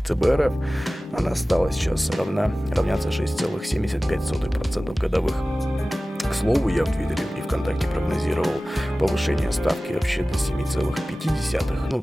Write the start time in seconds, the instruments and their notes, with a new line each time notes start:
0.10 fingered electric bass B1
0.21 fingered electric bass C2, tine electric piano D#3 G3 C4 D4 G4, kick, closed hi-hat
0.86 cross-stick, snare, closed hi-hat
1.18 fingered electric bass A#1, closed hi-hat
1.49 tine electric piano C2 D#3 A3 C4 D4 G4, fingered electric bass C2, kick, closed hi-hat
1.81 fingered electric bass D#2, kick
2.11 tine electric piano C2 D#3 A3 C4 D4 G4, cross-stick, snare, closed hi-hat
2.44 fingered electric bass C2, tine electric piano C2 D#3 A3 C4 D4 G4
2.76 fingered electric bass D2, tine electric piano F3 G#3 C4 D4 G#4, kick, closed hi-hat
2.95 snare
3.39 cross-stick, snare, closed hi-hat
3.71 fingered electric bass C2, closed hi-hat
4.01 tine electric piano D2 F3 G#3 B3 D4 G4, fingered electric bass D2, kick, closed hi-hat
4.34 fingered electric bass B1, kick, closed hi-hat
4.52 kick
4.64 kick, closed hi-hat
4.97 kick
5.15 fingered electric bass B1, kick
5.26 fingered electric bass C2, tine electric piano D#3 G3 C4 D4 G4, nylon-string guitar C4, tonewheel organ C5 G5 D6 D#6, kick, closed hi-hat, shaker
5.60 shaker
5.78 nylon-string guitar G#3, shaker
5.91 horn section D#3 G3 D4 G4, nylon-string guitar G3, cross-stick, snare, closed hi-hat, shaker
6.23 fingered electric bass A#1, horn section D#3 G3 D4 G4, nylon-string guitar G3, closed hi-hat, shaker
6.54 tine electric piano C2 D#3 A3 C4 D4 G4, fingered electric bass C2, nylon-string guitar A3, tonewheel organ A4, kick, closed hi-hat, shaker
6.86 fingered electric bass D#2, nylon-string guitar A3, kick, shaker
7.16 tine electric piano C2 D#3 A3 C4 D4 G4, nylon-string guitar G3, cross-stick, snare, closed hi-hat, shaker
7.49 fingered electric bass C2, tine electric piano C2 D#3 A3 C4 D4 G4, shaker
7.80 fingered electric bass D2, nylon-string guitar F3, tine electric piano F3 G#3 C4 D4 G#4, tonewheel organ G#4 F5 C6, kick, closed hi-hat, shaker
8.11 nylon-string guitar G#3, shaker
8.31 shaker
8.43 horn section F3 G#3 D4 G#4, cross-stick, snare, closed hi-hat, shaker
8.75 fingered electric bass C2, horn section F3 G#3 D4 G#4, closed hi-hat, shaker
9.06 tine electric piano D2 F3 B3 D4 G4 G#4, fingered electric bass D2, nylon-string guitar G3, tonewheel organ G3 G#5 B5, closed hi-hat, shaker
9.38 fingered electric bass B1, kick, shaker
9.56 nylon-string guitar F3
9.70 cross-stick, snare, closed hi-hat, shaker
10.02 kick, shaker
10.21 fingered electric bass B1
10.31 fingered electric bass C2, tine electric piano D#3 G3 C4 D4 G4, tonewheel organ G4 D5 C6 D6, kick, closed hi-hat, shaker
10.65 shaker
10.83 shaker
10.96 horn section D#3 G3 D4 G4, cross-stick, snare, closed hi-hat, shaker
11.28 fingered electric bass A#1, horn section D#3 G3 D4 G4, closed hi-hat, shaker
11.59 tine electric piano C2 D#3 A3 C4 D4 G4, fingered electric bass C2, tonewheel organ G4 A5, kick, closed hi-hat, shaker